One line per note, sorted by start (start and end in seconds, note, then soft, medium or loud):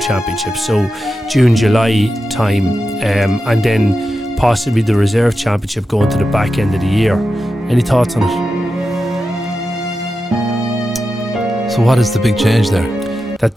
0.00 1.51 G#2 medium
0.00 1.58 G#3 soft
0.00 1.51 D#4 soft
0.00 0.46 F4 medium
0.00 1.51 G#4 soft
0.00 1.00 G#5 medium
0.44 1.54 D#4 soft
1.01 1.28 F#5 soft
1.29 1.56 D#5 soft
1.54 5.95 A#2 soft
1.54 5.39 C#4 soft
1.54 5.43 F5 medium
2.66 4.44 G#3 soft
3.77 5.95 C#4 soft
3.77 5.95 F4 soft
5.98 10.27 C#2 medium
5.98 10.30 F3 medium
5.98 8.16 C#5 medium
7.11 8.85 G#3 soft
8.18 10.28 C#4 soft
8.18 8.68 F4 medium
8.18 10.28 F4 medium
8.18 10.28 A#5 medium
8.74 9.26 C#5 medium
9.27 10.32 F5 medium
10.29 13.36 A#2 medium
10.29 13.36 G#3 medium
10.29 11.33 D#5 medium
10.29 11.31 G#5 medium
11.34 13.01 A#3 soft
11.34 11.87 C#5 medium
11.34 13.36 F5 medium
11.88 12.40 C5 medium
12.40 13.36 C#4 soft
12.40 13.36 G#4 medium
12.40 12.91 A#4 medium
12.91 13.36 C#5 medium